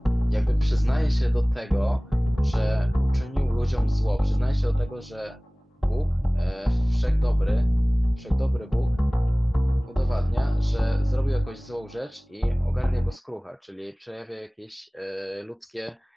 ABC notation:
X:1
M:4/4
L:1/16
Q:"Swing 16ths" 1/4=73
K:Fm
V:1 name="Fingered electric bass" clef=bass
B,,,2 A,,,2 B,,,3 z C,, z B,,, D,, B,,,2 C,, z | F,,,2 A,,,2 G,,,3 z4 z F,,,2 F,,, z | B,,,2 A,,,2 B,,,3 z C,, z B,,, D,, B,,,2 C,, z | F,,,2 A,,,2 G,,,3 z4 z F,,,2 F,,, z |]